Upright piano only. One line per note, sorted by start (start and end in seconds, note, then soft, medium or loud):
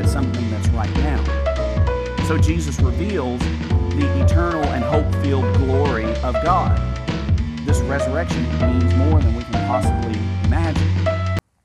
0.00 1.52 E3 medium
0.00 1.53 G3 medium
0.00 0.61 E5 medium
0.04 1.53 A#3 medium
0.97 1.28 A#4 medium
1.28 1.47 C#5 loud
1.46 1.57 E5 loud
1.56 2.75 A3 soft
1.56 2.76 C#4 medium
1.56 2.75 E4 medium
1.56 1.77 D#5 medium
1.77 1.88 C#5 medium
1.87 2.44 B4 loud
2.78 3.22 F#3 soft
2.78 3.23 G#3 soft
2.78 3.23 C#4 medium
3.70 4.58 F3 medium
3.70 4.59 A3 medium
3.70 4.59 B3 medium
4.01 4.21 C#5 medium
4.20 4.49 D5 medium
4.51 4.63 C#5 loud
4.62 4.82 F5 loud
4.81 4.93 D5 loud
4.92 5.81 E3 medium
4.92 5.81 G3 medium
4.92 5.82 A#3 medium
4.92 4.97 E5 loud
5.12 5.44 C#5 medium
5.42 5.54 B4 medium
5.54 5.74 A#4 medium
5.73 5.85 B4 medium
5.84 6.05 C#5 loud
6.03 6.10 D5 medium
6.34 7.23 E5 loud
6.45 7.65 A3 medium
6.45 7.65 C#4 medium
6.45 7.64 E4 medium
7.68 8.12 F#3 medium
7.68 8.13 G#3 soft
7.68 8.13 C#4 medium
7.68 7.89 B4 medium
7.89 8.00 C#5 medium
7.99 8.62 D#5 loud
8.60 9.04 F3 medium
8.60 9.04 A3 medium
8.60 9.05 B3 medium
8.60 9.56 E5 loud
9.54 9.73 F5 loud
9.73 9.78 E5 loud
9.83 10.27 E3 medium
9.83 10.27 G3 medium
9.83 10.27 A#3 medium
9.83 10.72 G5 loud
11.06 11.39 E5 loud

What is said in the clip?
it's something that's right now. And so Jesus reveals the eternal and hope filled glory of God. This resurrection means more than we can possibly imagine.